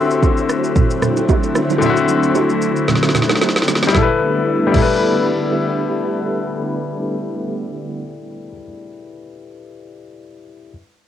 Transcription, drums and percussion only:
0.11 shaker
0.23 kick, high bongo, shaker
0.37 shaker
0.49 cross-stick, shaker
0.64 shaker
0.76 kick, low conga, shaker
0.91 shaker
1.02 cross-stick, low conga, shaker
1.17 low bongo, shaker
1.29 kick, high bongo, shaker
1.44 shaker
1.55 cross-stick, high bongo, low bongo, shaker
1.70 low bongo, shaker
1.82 low conga, shaker
1.97 shaker
2.09 low bongo, shaker
2.23 shaker
2.35 high bongo, shaker
2.50 shaker
2.62 shaker
2.76 shaker
2.88 snare, low conga, shaker
2.96 snare
3.03 snare, shaker
3.09 snare
3.14 snare, low conga, shaker
3.22 snare
3.29 snare, low bongo, shaker
3.35 snare
3.41 snare, high bongo, shaker
3.49 snare
3.56 snare, shaker
3.62 snare
3.68 snare, high bongo, low bongo, shaker
3.75 snare
3.82 snare, low bongo, shaker
3.88 snare
3.94 kick, snare, low conga
4.74 kick, crash, low conga

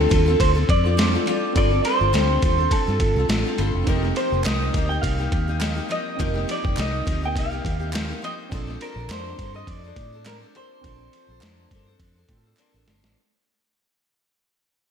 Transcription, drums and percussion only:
0.11 kick, ride
0.40 kick, ride
0.69 kick, ride
0.99 snare, ride
1.27 ride
1.56 kick, ride
1.85 ride
2.14 snare, ride
2.42 kick, ride
2.71 kick, ride
3.00 kick, ride
3.29 snare, ride
3.58 ride
3.87 kick, ride
4.03 snare
4.16 ride
4.44 snare, clap, ride
4.74 kick, ride
5.03 kick, ride
5.32 kick, ride
5.61 snare, clap, ride
5.91 ride
6.20 kick, ride
6.36 snare
6.49 ride
6.65 kick
6.77 snare, clap, ride
7.07 kick, ride
7.36 kick, ride
7.65 kick, ride
7.93 snare, clap, ride
8.24 ride
8.52 kick, ride
8.68 snare
8.81 ride
9.10 snare, clap, ride
9.39 kick, ride
9.67 kick, ride
9.96 kick, ride
10.26 snare, clap, ride
10.55 ride
10.84 kick, ride
11.13 ride
11.41 snare, clap, ride
11.71 kick, ride
12.00 kick, ride
12.29 kick, ride
12.57 clap, ride
12.88 snare, ride
13.04 snare

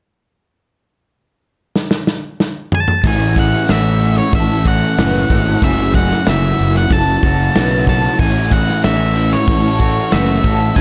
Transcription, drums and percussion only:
1.76 snare
1.91 snare
2.07 snare
2.40 snare
2.72 mid tom
2.88 mid tom
3.04 kick, open hi-hat
3.36 kick, open hi-hat
3.68 snare, open hi-hat
4.01 open hi-hat
4.33 kick, open hi-hat
4.65 kick, open hi-hat
4.98 snare, open hi-hat
5.30 kick, open hi-hat
5.62 kick, open hi-hat
5.94 kick, open hi-hat
6.11 snare
6.26 snare, open hi-hat
6.59 open hi-hat
6.75 snare
6.90 kick, open hi-hat
7.23 kick, open hi-hat
7.55 snare, open hi-hat
7.87 kick, open hi-hat
8.19 kick, open hi-hat
8.51 kick, open hi-hat
8.69 snare
8.83 snare, open hi-hat
9.16 open hi-hat
9.33 snare
9.47 kick, open hi-hat
9.80 kick, open hi-hat
10.11 snare, open hi-hat
10.44 kick, open hi-hat
10.76 kick, open hi-hat

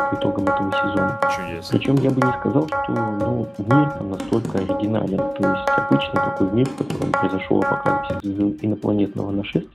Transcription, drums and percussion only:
0.22 tabla tin
0.47 tabla na
0.72 tabla na
0.97 tabla na
1.22 tabla na, tabla ge
1.48 tabla ge
1.72 tabla te
1.85 tabla te
1.97 tabla ke
2.09 tabla te
2.22 tabla na, tabla ge
2.72 tabla na
2.96 tabla na
3.21 tabla tin, tabla ge
3.71 tabla na, tabla ge
3.95 tabla ge
4.20 tabla te
4.33 tabla te
4.45 tabla ke
4.58 tabla te
4.69 tabla tin
5.18 tabla tin
5.43 tabla na
5.67 tabla na
5.92 tabla na
6.16 tabla na, tabla ge
6.41 tabla ge
6.66 tabla te
6.78 tabla te
6.90 tabla ke
7.02 tabla te
7.14 tabla na, tabla ge
7.62 tabla na
7.86 tabla na
8.10 tabla tin, tabla ge

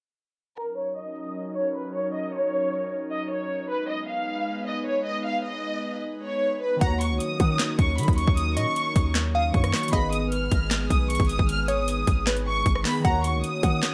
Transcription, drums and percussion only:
6.81 kick, closed hi-hat
7.01 closed hi-hat
7.20 closed hi-hat
7.40 kick, closed hi-hat
7.59 snare, clap, closed hi-hat
7.79 kick, closed hi-hat
7.98 closed hi-hat
8.03 closed hi-hat
8.08 kick, closed hi-hat
8.13 closed hi-hat
8.18 closed hi-hat
8.28 kick
8.37 closed hi-hat
8.57 closed hi-hat
8.76 closed hi-hat
8.96 kick, closed hi-hat
9.15 snare, clap, closed hi-hat
9.54 kick, closed hi-hat
9.64 cross-stick, closed hi-hat
9.74 cross-stick, snare, clap, closed hi-hat, open hi-hat
9.78 closed hi-hat
9.83 closed hi-hat
9.88 closed hi-hat
9.93 kick, closed hi-hat
10.13 closed hi-hat
10.32 closed hi-hat
10.51 kick, closed hi-hat
10.71 snare, clap, closed hi-hat
10.90 kick, closed hi-hat
11.10 closed hi-hat
11.15 closed hi-hat
11.20 kick, closed hi-hat
11.25 closed hi-hat
11.29 closed hi-hat
11.39 kick
11.49 closed hi-hat
11.68 closed hi-hat
11.88 closed hi-hat
12.07 kick, closed hi-hat
12.27 snare, clap, closed hi-hat
12.37 closed hi-hat
12.66 kick, closed hi-hat
12.76 cross-stick
12.85 snare, clap, open hi-hat
13.05 kick, closed hi-hat
13.24 closed hi-hat
13.44 closed hi-hat
13.63 kick, closed hi-hat
13.83 snare, clap, closed hi-hat

